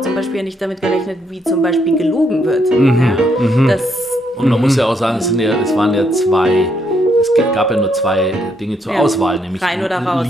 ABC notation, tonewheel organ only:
X:1
M:4/4
L:1/16
Q:"Swing" 1/4=128
K:Ador
V:1 name="Tonewheel organ"
z12 E4 | [K:B] D4 F4 G2 A2 B2 B2- | B6 z6 ^E3/2 =E/2 ^E2 | D2 E2 F4 G2 F2 A2 c2- |
c6 z6 E3- E/2 z/2 |]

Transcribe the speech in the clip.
zum Beispiel ja nicht damit gerechnet, wie zum Beispiel gelogen wird. Mhm. Ja? Mhm. Das, Und man muss ja auch sagen, es, sind ja, es waren ja zwei es gab ja nur zwei Dinge zur ja. Auswahl, nämlich Rein oder raus.